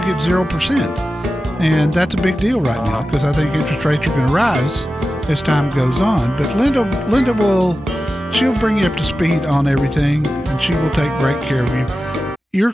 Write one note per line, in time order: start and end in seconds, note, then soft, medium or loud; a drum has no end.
0.00 0.44 D2 medium
0.00 0.27 A#2 medium
0.00 1.41 F3 medium
0.00 0.28 A3 loud
0.00 1.41 A3 medium
0.00 0.30 D4 medium
0.00 1.41 D4 medium
0.00 0.48 F4 medium
0.00 0.31 A4 loud
0.00 1.41 A4 medium
0.04 closed hi-hat medium
0.27 0.76 G3 medium
0.27 0.42 A#3 medium
0.27 0.43 F4 medium
0.27 0.78 G4 medium
0.27 kick medium
0.27 cross-stick loud
0.31 1.21 D4 medium
0.31 0.43 A4 medium
0.31 0.43 D5 medium
0.31 closed hi-hat medium
0.50 0.91 F2 medium
0.50 kick loud
0.50 closed hi-hat medium
0.74 0.96 F3 medium
0.74 0.90 A#3 medium
0.74 0.96 F4 medium
0.74 cross-stick loud
0.74 closed hi-hat medium
0.78 0.90 F4 medium
0.78 0.91 A4 medium
0.78 0.91 D5 medium
0.97 1.38 A#1 medium
0.97 1.22 F3 medium
0.97 1.22 F4 medium
0.97 kick medium
0.97 closed hi-hat medium
1.23 1.68 G#3 medium
1.23 1.37 A#3 medium
1.23 2.15 D4 medium
1.23 2.15 F4 medium
1.23 1.37 F4 medium
1.23 1.72 G#4 medium
1.23 1.37 A4 medium
1.23 1.38 D5 medium
1.23 kick medium
1.23 cross-stick loud
1.23 closed hi-hat medium
1.44 1.68 B1 medium
1.44 2.15 B2 medium
1.44 3.30 F3 medium
1.44 3.30 G#3 soft
1.44 3.30 B3 medium
1.44 2.83 G4 medium
1.44 kick loud
1.44 closed hi-hat medium
1.71 1.89 D2 medium
1.71 1.84 G#3 medium
1.71 1.84 F4 medium
1.71 1.84 G4 medium
1.71 1.85 B4 medium
1.71 cross-stick medium
1.71 closed hi-hat medium
1.92 2.32 D#2 medium
1.92 closed hi-hat medium
2.17 2.31 G#3 medium
2.17 2.31 F4 medium
2.17 2.31 G4 medium
2.17 2.31 D5 medium
2.17 kick medium
2.17 cross-stick loud
2.17 closed hi-hat medium
2.39 2.79 D2 medium
2.39 kick medium
2.39 closed hi-hat medium
2.65 2.86 D5 medium
2.65 2.86 G#5 medium
2.65 cross-stick loud
2.65 closed hi-hat medium
2.86 3.27 B1 medium
2.86 3.12 F4 medium
2.86 3.12 D5 medium
2.86 3.13 F5 medium
2.86 3.12 B5 medium
2.86 kick medium
2.86 closed hi-hat medium
3.12 3.58 D4 soft
3.12 3.58 B4 medium
3.12 3.59 D5 medium
3.12 3.58 G5 medium
3.12 kick medium
3.12 cross-stick loud
3.12 closed hi-hat medium
3.33 3.56 C2 medium
3.33 4.04 C3 medium
3.33 5.19 E3 medium
3.33 4.09 G3 medium
3.33 5.20 G3 medium
3.33 4.25 A#3 medium
3.33 5.20 C4 medium
3.33 4.25 E4 medium
3.33 5.20 G4 medium
3.33 4.04 G4 medium
3.33 kick loud
3.33 closed hi-hat medium
3.59 3.78 A#1 medium
3.59 3.72 A#3 medium
3.59 3.73 E4 medium
3.59 3.73 G4 medium
3.59 3.73 C5 medium
3.59 cross-stick medium
3.59 closed hi-hat medium
3.81 4.21 A1 medium
3.81 closed hi-hat medium
4.07 4.20 A#3 medium
4.07 4.29 A#3 medium
4.07 4.20 E4 soft
4.07 4.21 G4 medium
4.07 4.29 A#4 medium
4.07 4.21 C5 medium
4.07 kick medium
4.07 cross-stick loud
4.07 closed hi-hat medium
4.28 4.68 G1 medium
4.28 4.54 C4 loud
4.28 4.54 E4 medium
4.28 5.19 G4 medium
4.28 4.56 C5 medium
4.28 kick loud
4.28 closed hi-hat medium
4.54 5.25 A3 medium
4.54 4.67 A#3 medium
4.54 4.68 E4 medium
4.54 5.19 E4 medium
4.54 4.68 G4 medium
4.54 5.24 A4 medium
4.54 4.68 C5 medium
4.54 cross-stick loud
4.54 closed hi-hat medium
4.75 5.16 E1 medium
4.75 kick medium
4.75 closed hi-hat medium
5.01 5.14 A#3 medium
5.01 5.15 E4 medium
5.01 5.15 G4 medium
5.01 5.15 C5 medium
5.01 kick medium
5.01 cross-stick loud
5.01 closed hi-hat medium
5.21 5.46 F1 loud
5.21 7.08 F3 medium
5.21 5.73 G3 medium
5.21 7.08 A#3 soft
5.21 5.71 A#3 medium
5.21 7.08 D#4 medium
5.21 6.14 D#4 medium
5.21 7.08 G4 medium
5.21 5.71 G4 medium
5.21 kick loud
5.21 closed hi-hat medium
5.48 5.67 G1 medium
5.48 5.61 A#3 medium
5.48 5.62 F4 medium
5.48 5.62 G4 medium
5.48 5.62 D#5 medium
5.48 cross-stick medium
5.48 closed hi-hat medium
5.71 6.11 A#1 medium
5.71 6.20 F3 medium
5.71 6.18 A#3 medium
5.71 6.62 C4 medium
5.71 6.19 F4 medium
5.71 closed hi-hat medium
5.96 6.09 A#3 medium
5.96 6.09 F4 medium
5.96 6.10 G4 medium
5.96 6.10 D5 medium
5.96 kick medium
5.96 cross-stick loud
5.96 closed hi-hat medium
6.17 6.58 C2 medium
6.17 6.65 G3 medium
6.17 6.66 A#3 medium
6.17 6.66 D#4 medium
6.17 6.63 G4 medium
6.17 kick loud
6.17 closed hi-hat medium
6.43 6.56 A#3 medium
6.43 6.56 F4 medium
6.43 6.57 G4 medium
6.43 6.57 D#5 medium
6.43 cross-stick loud
6.43 closed hi-hat medium
6.65 7.06 A1 medium
6.65 7.15 G3 medium
6.65 7.11 A#3 medium
6.65 7.11 D#4 medium
6.65 7.11 G4 medium
6.65 kick medium
6.65 closed hi-hat medium
6.91 7.04 A#3 medium
6.91 7.04 F4 medium
6.91 7.05 G4 medium
6.91 7.05 D#5 medium
6.91 kick medium
6.91 cross-stick medium
6.91 closed hi-hat medium
7.13 7.36 A#1 medium
7.13 7.84 A#2 medium
7.13 8.99 F3 medium
7.13 8.99 A3 soft
7.13 7.58 A3 medium
7.13 8.99 D4 medium
7.13 7.87 D4 medium
7.13 8.05 F4 medium
7.13 8.99 A4 medium
7.13 7.58 A4 medium
7.13 kick medium
7.13 closed hi-hat medium
7.39 7.57 C2 medium
7.39 7.52 A#3 medium
7.39 7.52 F4 medium
7.39 7.52 A4 medium
7.39 7.53 D5 medium
7.39 cross-stick medium
7.39 closed hi-hat medium
7.60 7.83 D2 medium
7.60 closed hi-hat medium
7.86 8.05 D#2 medium
7.86 8.34 G3 medium
7.86 7.99 A#3 medium
7.86 8.79 D4 medium
7.86 7.99 F4 soft
7.86 8.32 G4 medium
7.86 8.00 A4 medium
7.86 8.00 D5 medium
7.86 kick medium
7.86 cross-stick loud
7.86 closed hi-hat medium
8.08 8.48 F2 medium
8.08 kick medium
8.08 closed hi-hat medium
8.33 8.53 A3 medium
8.33 8.47 A#3 medium
8.33 8.47 F4 medium
8.33 8.47 A4 medium
8.33 8.56 A4 medium
8.33 8.48 F5 medium
8.33 cross-stick loud
8.33 closed hi-hat medium
8.53 8.96 D2 medium
8.53 8.82 A3 medium
8.53 8.81 A4 medium
8.53 kick medium
8.53 closed hi-hat medium
8.81 9.29 G3 medium
8.81 8.94 A#3 medium
8.81 9.74 A#3 medium
8.81 9.74 C4 medium
8.81 8.95 F4 medium
8.81 9.31 G4 medium
8.81 8.95 A4 medium
8.81 8.95 D5 medium
8.81 kick medium
8.81 cross-stick loud
8.81 closed hi-hat medium
9.03 9.26 D#2 loud
9.03 9.73 D#3 medium
9.03 10.89 F3 medium
9.03 10.89 C4 medium
9.03 10.89 D#4 medium
9.03 10.90 G4 medium
9.03 kick loud
9.03 closed hi-hat medium
9.28 9.47 D2 medium
9.28 9.41 C4 medium
9.28 9.42 F4 medium
9.28 9.42 G4 medium
9.28 9.42 D#5 medium
9.28 cross-stick medium
9.28 closed hi-hat medium
9.51 9.91 C2 medium
9.51 closed hi-hat medium
9.76 9.89 C4 medium
9.76 9.89 F4 medium
9.76 9.89 G4 medium
9.76 9.90 A#4 medium
9.76 kick medium
9.76 cross-stick loud
9.76 closed hi-hat medium
9.98 10.38 A#1 medium
9.98 kick loud
9.98 closed hi-hat medium
10.24 10.37 C4 medium
10.24 10.37 F4 medium
10.24 10.37 G4 medium
10.24 10.37 C5 medium
10.24 cross-stick loud
10.24 closed hi-hat medium
10.46 10.86 B1 medium
10.46 10.74 G3 medium
10.46 10.90 A#3 medium
10.46 10.90 C4 medium
10.46 10.90 G4 medium
10.46 kick medium
10.46 closed hi-hat medium
10.72 10.95 A3 medium
10.72 10.84 C4 medium
10.72 10.85 F4 medium
10.72 10.85 G4 medium
10.72 10.85 D#5 medium
10.72 kick medium
10.72 cross-stick medium
10.72 closed hi-hat medium
10.92 11.16 C2 loud
10.92 12.36 C3 medium
10.92 11.64 C3 medium
10.92 11.43 A#3 medium
10.92 12.36 C4 medium
10.92 11.85 D4 medium
10.92 11.40 D#4 medium
10.92 10.99 A4 soft
10.92 11.41 A#4 loud
10.92 12.36 D5 medium
10.92 kick medium
10.92 closed hi-hat medium
10.98 12.36 A#4 medium
11.19 11.38 D#2 medium
11.19 11.32 C4 medium
11.19 11.32 D#4 medium
11.19 11.32 A#4 medium
11.19 11.33 D5 medium
11.19 cross-stick medium
11.19 closed hi-hat medium
11.41 11.81 D2 medium
11.41 11.88 G3 loud
11.41 11.88 A#3 medium
11.41 11.88 D#4 medium
11.41 11.88 G4 medium
11.41 closed hi-hat medium
11.67 11.80 C4 medium
11.67 11.80 D#4 medium
11.67 11.80 A#4 medium
11.67 11.81 F5 medium
11.67 kick medium
11.67 cross-stick loud
11.67 closed hi-hat medium
11.88 12.28 G1 medium
11.88 12.36 G3 medium
11.88 12.36 A#3 medium
11.88 12.36 D#4 medium
11.88 12.36 G4 medium
11.88 kick loud
11.88 closed hi-hat medium
12.14 12.27 C4 medium
12.14 12.28 D#4 medium
12.14 12.28 A#4 medium
12.14 12.28 D5 medium
12.14 cross-stick loud
12.14 closed hi-hat medium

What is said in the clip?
get zero percent, and that's a big deal right now because I think interest rates are going to rise as time goes on. But Linda, Linda will, she'll bring you up to speed on everything, and she will take great care of you. Your